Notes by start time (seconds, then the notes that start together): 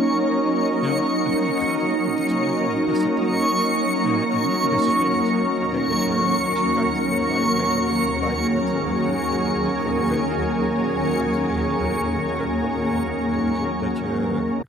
Already playing: F#3 A#3 C#4 D#4 A#4 C#6
4.53 D#2
7.60 G#4
13.61 D#3 G#4
14.30 F#4